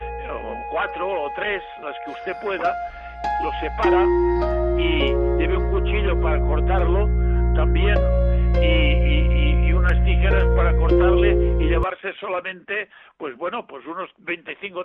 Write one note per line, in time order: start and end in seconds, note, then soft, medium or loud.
0.00 1.43 A#1 medium
0.00 0.73 A#4 medium
0.00 1.52 G#5 medium
1.50 11.83 A#1 medium
1.50 11.83 F5 medium
2.64 3.26 F5 medium
3.24 3.85 G#5 medium
3.83 6.61 F4 medium
3.83 4.44 A#5 medium
4.42 5.03 D#5 medium
5.00 7.78 G#4 soft
5.00 6.74 C#5 medium
7.96 8.57 C#5 medium
8.54 10.36 C5 medium
10.31 10.92 A#4 medium
10.89 11.83 F4 medium
10.89 11.83 C5 medium
11.26 11.83 G#4 soft
11.61 11.83 A#4 soft